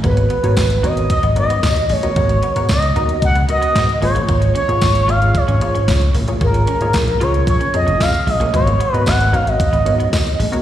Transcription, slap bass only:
\new Staff \with { instrumentName = "Slap bass" } { \clef bass \time 4/4 \key gis \dorian \tempo 4 = 113 gis,,8 r16 gis,16 gis,,8 gis,,8 r16 gis,,16 gis,8 dis,8 a,,8 | gis,,8 r16 gis,16 cis,8 dis,8 cis,8 r8 gis,16 r16 gis,,16 a,,16 | gis,,8 r16 gis,16 gis,,8 gis,,8 r16 gis,,16 gis,8 cis,8 a,,8 | gis,,8 r16 gis,16 ais,,8 cis,8 ais,,16 r16 eis,16 eis,,16 eis,16 r16 ais,,16 a,,16 |
gis,,8 r16 gis,16 gis,,8 gis,,8 r16 gis,,16 gis,8 dis,8 a,,8 | }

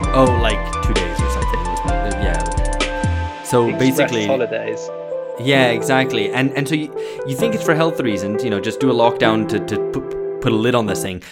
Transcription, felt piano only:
\new Staff \with { instrumentName = "Felt piano" } { \time 4/4 \key e \minor \tempo 4 = 130 <e d' g' b'>1 | <e d' g' c''>1 | <e e' g' b'>1 | <e e' g' b'>1 |
<e e' g' c''>1 | <e e' g' c''>2.~ <e e' g' c''>8 <e e' g' c''>8 | }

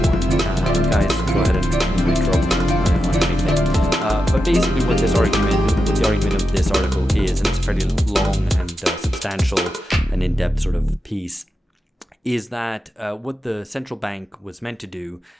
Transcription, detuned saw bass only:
\new Staff \with { instrumentName = "Detuned saw bass" } { \clef bass \time 4/4 \key f \major \tempo 4 = 170 f,,4.~ f,,16 d,,4~ d,,16 a,,4 | d,,2~ d,,8 r8 f,,4~ | f,,4.~ f,,16 d,,4~ d,,16 r8 g,,8 | f,,2~ f,,8 r8 aes,,4~ |
aes,,4.~ aes,,16 f,,4~ f,,16 c,4 | f,,2~ f,,8 r8 aes,,4 | r1 | d,,2. r4 |
r1 | }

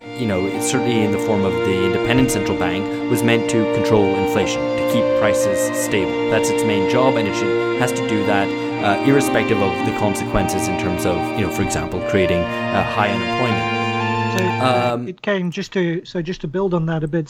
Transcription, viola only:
\new Staff \with { instrumentName = "Viola" } { \time 6/8 \key bes \major \tempo 4. = 41 d'4. f'8 ees'8 d'8 | d'2.~ | d'4. f'8 c'8 d'8 | ees'8 c'8 d'8 ees'4. |
bes2. | }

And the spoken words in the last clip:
you know, certainly in the form of the independent central bank, was meant to control inflation, to keep prices stable. That's its main job, and it should has to do that uh, irrespective of the consequences in terms of, you know, for example, creating uh, high unemployment. Yeah. So um, it came just to so just to build on that a bit.